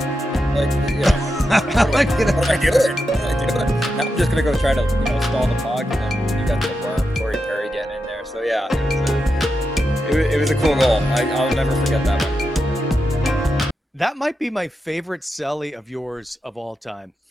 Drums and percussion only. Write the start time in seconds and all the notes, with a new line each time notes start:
0.01 cabasa
0.19 cabasa
0.35 kick, cabasa
0.71 cabasa
0.88 cabasa, claves
1.05 clap, cabasa
1.40 cabasa
1.59 cabasa
1.74 kick, cabasa
1.93 cabasa, claves
2.09 kick, cabasa
2.29 cabasa
2.44 clap, cabasa
2.63 cabasa
2.80 cabasa
2.97 cabasa, claves
3.14 kick, cabasa
3.49 cabasa
3.68 cabasa
3.83 clap, cabasa
4.02 claves
4.19 cabasa
4.37 kick, cabasa
4.54 kick, cabasa
4.73 cabasa
4.89 cabasa
5.06 cabasa, claves
5.23 clap, cabasa
5.42 cabasa
5.59 cabasa
5.77 cabasa
5.93 kick, cabasa
6.11 claves
6.28 cabasa
6.47 cabasa
6.63 clap, cabasa
6.82 cabasa
6.98 cabasa
7.16 kick, cabasa, claves
8.72 kick, cabasa
8.91 cabasa, claves
9.07 closed hi-hat, cabasa
9.26 cabasa
9.42 kick, clap, cabasa
9.61 cabasa
9.77 closed hi-hat, cabasa, claves
9.96 cabasa
10.12 kick, cabasa
10.31 cabasa
10.47 closed hi-hat, cabasa
10.65 cabasa, claves
10.82 kick, clap, cabasa
11.17 closed hi-hat, cabasa
11.36 cabasa
11.51 kick, cabasa, claves
11.71 cabasa
11.86 closed hi-hat, cabasa
12.05 cabasa
12.21 kick, clap, cabasa
12.40 cabasa, claves
12.56 closed hi-hat, cabasa
12.75 cabasa
12.91 kick, cabasa
13.10 cabasa
13.26 closed hi-hat, cabasa, claves
13.45 cabasa
13.61 kick, clap, cabasa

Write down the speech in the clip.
And like, you know, what am, I, what am I doing? What am I doing? Now I'm just gonna go try to, you know, stall the puck, and then you got the worm, Corey Perry getting in there. So yeah, it was a, it, it was a cool goal. I, I'll never forget that one. That might be my favorite celly of yours of all time.